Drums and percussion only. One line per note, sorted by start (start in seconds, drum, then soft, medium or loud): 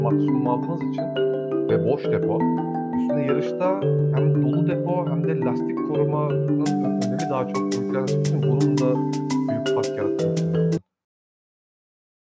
6.66 maracas medium
7.01 maracas medium
7.19 maracas medium
7.55 maracas medium
7.72 maracas medium
8.08 maracas medium
8.25 maracas medium
8.61 maracas medium
8.77 maracas medium
9.13 maracas medium
9.30 maracas medium
9.66 maracas medium
9.83 maracas medium
10.19 maracas medium
10.37 maracas medium
10.72 maracas medium